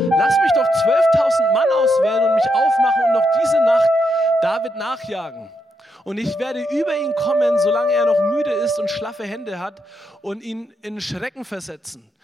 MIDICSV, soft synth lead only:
0, 0, Header, 1, 2, 480
1, 0, Start_track
1, 0, Tempo, 500000
1, 11444, End_track
2, 0, Start_track
2, 0, Title_t, "Soft synth lead"
2, 0, Program_c, 0, 80
2, 103, Note_on_c, 0, 79, 118
2, 470, Note_on_c, 0, 76, 118
2, 485, Note_off_c, 0, 79, 0
2, 1575, Note_on_c, 0, 72, 97
2, 1589, Note_off_c, 0, 76, 0
2, 1943, Note_on_c, 0, 76, 93
2, 1957, Note_off_c, 0, 72, 0
2, 2311, Note_on_c, 0, 79, 100
2, 2326, Note_off_c, 0, 76, 0
2, 2673, Note_off_c, 0, 79, 0
2, 2681, Note_on_c, 0, 79, 100
2, 2896, Note_on_c, 0, 76, 101
2, 2910, Note_off_c, 0, 79, 0
2, 5258, Note_off_c, 0, 76, 0
2, 6002, Note_on_c, 0, 74, 94
2, 9679, Note_off_c, 0, 74, 0
2, 11444, End_track
0, 0, End_of_file